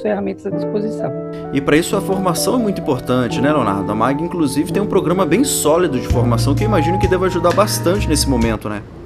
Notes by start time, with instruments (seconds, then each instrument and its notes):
Already playing: reed electric piano F3 D#4 G4 A#4, soft synth lead C5
0.51 reed electric piano E3 D4 F#4, soft synth lead D5
0.56 reed electric piano G#4
0.62 reed electric piano A4
0.98 soft synth lead E5
1.44 soft synth lead F#5
1.90 reed electric piano E3 D4 F#4, soft synth lead F#5
1.96 reed electric piano B4
2.37 soft synth lead D5
2.60 soft synth lead E5
2.84 soft synth lead F#5
3.30 reed electric piano E3 D4 F#4, soft synth lead A5
3.36 reed electric piano A4
4.69 reed electric piano E3 D4
4.73 reed electric piano F#4 A4
5.17 reed electric piano A4 F#5
5.64 reed electric piano F#4 D5
5.89 reed electric piano D4 B4
6.09 fingered electric bass A#1, reed electric piano A#2 G#3 D#4, soft synth lead F5, kick, closed hi-hat
6.16 reed electric piano C5
6.57 soft synth lead G#5, closed hi-hat
7.03 kick, closed hi-hat
7.07 soft synth lead A#5
7.48 reed electric piano A#2 G#3 D#4, finger snap, closed hi-hat
7.54 reed electric piano D#5
7.95 fingered electric bass C2, closed hi-hat
8.01 soft synth lead A#5
8.41 fingered electric bass A1, kick, closed hi-hat
8.48 soft synth lead G#5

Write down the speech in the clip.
ferramentas à disposição. E para isso a formação é muito importante, né, Leonardo? A MAG, inclusive, tem um programa bem sólido de formação que eu imagino que deve ajudar bastante nesse momento, né?